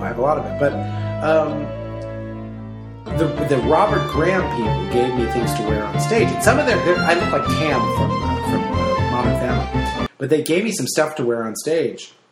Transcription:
Already playing: double bass section G1, harpsichord G2 E4 G4 A#4, cello section G2, viola section E4, flute A#4, violin section A#4
0.20 flute C5, violin section C5
0.34 flute D5, violin section D5
0.47 flute E5, violin section E5
0.68 harpsichord D4 E4 B4, violin section F#5, flute F#5
0.72 double bass section G#1, harpsichord G#2, cello section G#2, violin section B4
0.99 violin section E5, flute E5
1.24 flute D5, violin section D5
1.47 harpsichord C#4 E4 A4
1.51 double bass section A1, harpsichord A2, cello section A2, violin section A4 C#5, flute C#5
1.59 flute D5
1.67 flute C#5
1.75 flute D5
1.85 flute C#5
1.94 flute D5
2.01 flute C#5
2.30 violin section F4
2.57 violin section G4
2.70 violin section A4
2.84 violin section A#4
3.06 double bass section D2, harpsichord A3 F4 A4, violin section D4 D5, flute D5
3.10 cello section D3, harpsichord D3, viola section D4
3.23 viola section F4
3.35 double bass section D2, harpsichord D3, cello section D3, viola section D4, violin section E4 E5, flute E5
3.49 violin section F4 F5, viola section F4, flute F5
3.62 double bass section D2, cello section D3, harpsichord D3, viola section D4, violin section A4 A5, flute A5
3.76 viola section F4
3.87 double bass section D2, harpsichord D3, cello section D3, viola section D4, violin section D5 D6, flute D6
4.01 viola section F4
4.13 double bass section D2, harpsichord D3, cello section D3, viola section D4, violin section C5 C6, flute C6
4.26 viola section F4
4.39 double bass section D2, harpsichord D3, cello section D3, viola section D4, violin section A#4 A#5, flute A#5
4.53 viola section F4
4.62 double bass section C#2, cello section C#3, harpsichord A3 E4 G4, violin section A4 A5, viola section A4, flute A5
4.66 harpsichord C#3
4.78 viola section G4
4.90 double bass section C#2, harpsichord C#3, cello section C#3, violin section G4 G5, viola section A4, flute G5
5.02 viola section G4, violin section A4 A5, flute A5
5.16 double bass section C#2, harpsichord C#3, cello section C#3, violin section G4 G5, viola section A4, flute G5
5.29 viola section G4
5.37 harpsichord A3 D4 F4, violin section F4
5.42 double bass section D2, cello section D3, harpsichord D3, viola section D4, violin section F5, flute F5
5.54 viola section F4
5.67 double bass section D2, cello section D3, harpsichord D3, viola section D4, violin section A4 A5, flute A5
5.81 viola section F4
5.93 double bass section D2, cello section D3, harpsichord D3, viola section D4, violin section F4 F5, flute F5
6.06 viola section F4
6.15 double bass section F1, harpsichord A3 C4 F4
6.19 cello section F2, harpsichord F2, viola section C4, violin section F4 F5, flute F5
6.32 viola section A3
6.44 double bass section F1, cello section F2, harpsichord F2, viola section C4, violin section G4 G5, flute G5
6.57 viola section A3, violin section A4 A5, flute A5
6.68 double bass section F1, cello section F2, harpsichord F2, viola section C4, violin section C5 C6, flute C6
6.83 viola section A3
6.93 double bass section F1, cello section F2, harpsichord F2, viola section C4, violin section F5 F6, flute F6
7.08 viola section A3
7.20 double bass section F1, harpsichord F2, cello section F2, viola section C4, violin section E5 E6, flute E6
7.34 viola section A3
7.45 double bass section F1, harpsichord F2, cello section F2, viola section C4, violin section D5 D6, flute D6
7.59 viola section A3
7.67 double bass section E1, harpsichord A#3 C4 G4, violin section C5 C6
7.71 harpsichord E2, cello section E2, viola section C4, flute C6
7.84 viola section A#3
7.96 double bass section E1, harpsichord E2, cello section E2, viola section C4, violin section A#4 A#5, flute A#5
8.08 viola section A#3, violin section C5 C6, flute C6
8.22 double bass section E1, cello section E2, harpsichord E2, viola section C4, violin section A#4 A#5, flute A#5
8.35 viola section A#3
8.43 harpsichord A3 C4 A4, violin section A5
8.47 double bass section F1, harpsichord F2, cello section F2, viola section C4, violin section A4, flute A5
8.60 viola section A3
8.72 double bass section F1, cello section F2, harpsichord F2, viola section C4, violin section C5 C6, flute C6
8.86 viola section A3
8.97 double bass section F1, harpsichord F2, cello section F2, viola section C4, violin section A4 A5, flute A5
9.11 viola section A3
9.20 harpsichord A3 C4 A4, viola section A3, violin section E4
9.24 double bass section C2, cello section C3, harpsichord C3, violin section E5, flute E5
9.47 double bass section C2, cello section C3, harpsichord C3, viola section A3, violin section F4 F5, flute F5
9.59 violin section G4 G5, flute G5
9.72 double bass section C2, cello section C3, harpsichord C3, viola section A3, violin section A4 A5, flute A5
9.95 double bass section B1, cello section B2, viola section G#3, harpsichord B3 D4 G#4, violin section D5, flute D6
9.99 harpsichord B2, violin section D6

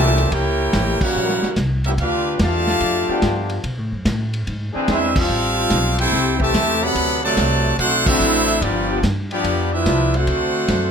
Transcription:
Already playing: upright bass C2, trombone section A#2 E3 A3 C4 G4, trumpet section G4 C5 E5 A5
0.18 ride
0.30 upright bass C#2, trombone section A#3 E4 G4, trumpet section E4 A#4 C#5 G5, kick, ride
0.73 upright bass A1, kick, snare, hi-hat pedal, ride
1.01 trombone section E3 G3 A#3 C#4 F#4, trumpet section E4 A#4 C#5 F#5, muted upright bass stroke, kick, crash
1.15 upright bass A#1
1.29 snare
1.43 muted upright bass stroke, snare
1.56 upright bass C2, kick, snare, hi-hat pedal, ride
1.84 trombone section F3 G3 A#3 B3 D4 E4 G4, trumpet section C#4 G4 A#4 E5, ride
1.98 upright bass D2, trombone section B3 D4 F4, trumpet section D4 G4 B4 F5, kick, ride
2.39 upright bass E2, trombone section D3 A3 F4, trumpet section G4 D5 F5 A5, kick, snare, hi-hat pedal, ride
2.67 snare
2.80 upright bass F2, kick, ride
3.08 trombone section F3 B3 D4 G4, muted upright bass stroke
3.22 upright bass G2, kick, snare, hi-hat pedal, ride
3.49 ride
3.64 upright bass B2, kick, ride
3.78 upright bass A2
3.92 upright bass F#2
4.05 upright bass A2, kick, snare, hi-hat pedal, ride
4.33 ride
4.47 upright bass G#2, kick, ride
4.73 trombone section E3 C4 D4 G#4, muted upright bass stroke
4.88 upright bass E2, trombone section G#3 C4 E4, trumpet section D4 G#4 C5 E5, kick, snare, hi-hat pedal, ride
5.16 trombone section G3 C4 F4, trumpet section C4 G4 A4 F5, kick, crash
5.29 upright bass A1
5.70 upright bass B1, kick, snare, hi-hat pedal, ride
5.98 trombone section C4 E4 G4, trumpet section E4 A4 C5 G5, ride
6.12 upright bass C2, kick, snare
6.39 trombone section C3 E3 A3 C4 G4, trumpet section G4 C5 E5 A5, kick
6.54 upright bass E2, kick, snare, hi-hat pedal, ride
6.82 trombone section C3 F#3 B3, trumpet section A4 D5 F#5 B5
6.95 upright bass D2, kick, ride
7.23 trombone section C3 F#3 A3, trumpet section F#4 C5 D5 A5
7.37 upright bass C2, kick, snare, hi-hat pedal, ride
7.78 upright bass B1, trombone section A3 C4 F#4, trumpet section D4 A4 C5 F#5, kick, ride
8.06 trombone section D3 A3 C4 E4 F#4, trumpet section D4 A4 C5 E5, kick, crash
8.20 upright bass A1, hi-hat pedal
8.48 ride
8.61 upright bass G1, trombone section F3 B3 D4, trumpet section B3 F4 G4 D5, kick, ride
8.90 trombone section F3 B3 D4 G4
9.03 upright bass G2, kick, snare, hi-hat pedal, ride
9.31 trombone section F3 B3 D4 G4, trumpet section B3 F4 G4 D5, ride
9.44 upright bass F2, kick, ride
9.73 trombone section F3 B3 E4, trumpet section D4 G4 B4 E5
9.85 upright bass C2, trombone section F3 B3 D4 F4, kick, snare, hi-hat pedal, ride
10.14 trombone section A3 C4 F#4, trumpet section D4 A4 C5 F#5, ride
10.27 upright bass D2, kick, ride
10.68 upright bass F#2, kick, snare, hi-hat pedal, ride

